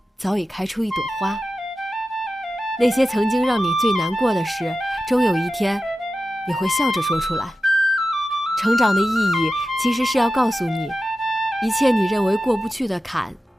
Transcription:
0.91 C6
1.09 A5
1.42 G5
1.58 F5
1.77 G5
1.93 A5
2.09 A5
2.27 G5
2.44 F5
2.59 A5
2.79 F5
2.92 G5
3.09 A5
3.44 C6
3.58 D6
3.95 C6
4.12 A5
4.47 G5
4.62 F5
4.81 G5
4.98 A5
5.16 A5
5.34 G5
5.49 F5
5.63 G5
5.82 E5
5.99 F5
6.14 G5
6.49 A#5
6.64 C6
6.97 D6
7.13 E6
7.64 G6
7.98 E6
8.13 D6
8.30 D6
8.46 E6
8.65 F6
8.99 E6
9.16 F6
9.34 C6
9.52 D6
9.68 C6
10.00 C6
10.15 A5
10.53 G5
10.68 F5
10.89 G5
11.02 A5
11.18 A5
11.52 G5
11.68 A5

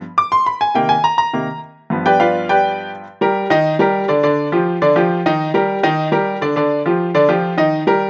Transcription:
0.18 D6
0.32 C6
0.46 B5
0.61 G#5
0.75 C3 D#3 A#3 G5
0.89 G#5
1.04 A#5
1.18 A#5
1.33 C3 D#3 A#3
1.90 G2 F3 B3
2.06 G4 B4 D5 G5
2.20 F4 B4 D5 F5
2.49 G4 B4 D5 G5
3.21 G3 G4 A#4
3.50 D#3 D#4 D#5
3.79 G3 G4 A#4
4.08 D3 D4 D5
4.23 D3 D4 D5
4.52 F3 F4 G4
4.82 D3 D4 D5
4.96 F3 F4 G4
5.26 D#3 D#4 D#5
5.54 G3 G4 A#4
5.83 D#3 D#4 D#5
6.12 G3 G4 A#4
6.41 D3 D4 D5
6.56 D3 D4 D5
6.86 F3 F4 G4
7.14 D3 D4 D5
7.29 F3 F4 G4
7.57 D#3 D#4 D#5
7.87 G3 G4 A#4

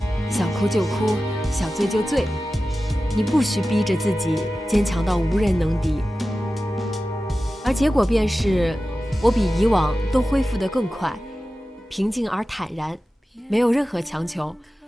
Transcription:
Already playing: G#1 G#3 D#4 G4 A#4
0.18 G#2
0.34 snare, closed hi-hat
0.71 closed hi-hat
0.92 snare
1.08 closed hi-hat
1.44 G#1, kick, open hi-hat
1.81 snare, closed hi-hat
2.17 D#2, closed hi-hat
2.53 G#1 G#3 B4, kick, closed hi-hat
2.74 closed hi-hat
2.90 kick, closed hi-hat
3.10 G#2, closed hi-hat
3.27 snare, closed hi-hat
3.47 closed hi-hat
3.63 snare, closed hi-hat
4.00 closed hi-hat
4.37 closed hi-hat
4.74 G#1, snare, closed hi-hat
5.10 closed hi-hat
5.32 snare
5.47 G#1 G4 A#4, kick, closed hi-hat
5.83 kick, closed hi-hat
6.04 G#2
6.20 snare, closed hi-hat
6.57 closed hi-hat
6.78 snare
6.93 closed hi-hat
7.30 G#1, kick, open hi-hat
7.66 G#1, snare, closed hi-hat
8.03 G#1, closed hi-hat
8.23 D#2
8.39 G#1 G#3 D#4 A#4 B4, kick, snare, impact
9.12 G#1, kick, crash

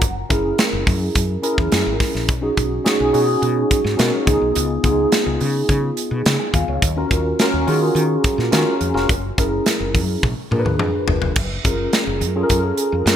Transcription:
Already playing: F#5
0.01 F#1, kick, closed hi-hat
0.29 F#1 C#4 E4 G#4 A#4, kick, closed hi-hat
0.58 snare, closed hi-hat
0.73 F#1
0.87 F#2, kick, open hi-hat
1.15 F#2, kick, closed hi-hat
1.43 C#4 E4 G#4 A#4, closed hi-hat
1.58 E2, kick
1.72 F#2, snare, closed hi-hat
1.86 G#1
2.00 kick, snare, open hi-hat
2.14 A#1, snare
2.28 B1, kick, closed hi-hat
2.41 C#4 D#4 F#4 G#4
2.57 B1, kick, closed hi-hat
2.84 C#4 D#4 F#4 G#4, snare, closed hi-hat
3.00 B1
3.13 B2 C#4 D#4 F#4 G#4, open hi-hat
3.42 B2, closed hi-hat
3.71 kick, closed hi-hat
3.84 G#2, snare
3.97 B2 C#4 D#4 F#4 A#4, snare, closed hi-hat
4.25 C#2 B3 D#4 F4 G#4, kick, closed hi-hat
4.42 B1
4.55 C#2, closed hi-hat
4.83 C#2 B3 D#4 F4 G#4, kick, closed hi-hat
5.12 snare, closed hi-hat
5.26 C#2
5.41 C#3, open hi-hat
5.69 C#3, kick, closed hi-hat
5.97 closed hi-hat
6.11 B2
6.26 C#3, snare, closed hi-hat
6.40 G#5
6.54 D#2 F5, kick, closed hi-hat
6.68 C#2 C#5
6.82 D#2, kick, closed hi-hat
6.97 C#4 F4 F#4 A#4
7.11 D#2, kick, closed hi-hat
7.39 C#4 F4 F#4 A#4, snare, closed hi-hat
7.53 D#2
7.67 D#3 C#4 F4 F#4 G#4, open hi-hat
7.95 D#3, closed hi-hat
8.24 kick, closed hi-hat
8.38 A#2, snare
8.51 D#3 C#4 F4 F#4 A#4, snare, closed hi-hat
8.81 F2, closed hi-hat
8.94 F1 C#4 F4 F#4 A#4, snare
9.09 F#1, kick, closed hi-hat
9.38 F#1 C#4 E4 G#4 A#4, kick, closed hi-hat
9.66 snare, closed hi-hat
9.80 F#1
9.95 F#2, kick, open hi-hat
10.23 A#1, kick, high tom
10.51 A#2 D4 F4 G#4 A#4, mid tom
10.59 B4
10.65 D#2, mid tom
10.79 F2, mid tom
11.07 F#1, floor tom
11.22 F1, floor tom
11.36 F#1, kick, crash
11.64 F#1 C#4 F4 G#4 A#4, kick, closed hi-hat
11.93 snare, closed hi-hat
12.07 F#1
12.21 F#2, closed hi-hat
12.36 C#4 F4 G#4 A4
12.43 A#4
12.49 F#2, kick, closed hi-hat
12.78 closed hi-hat
12.92 F2
13.06 F#2 C#4 F4 G#4 A#4, snare, closed hi-hat

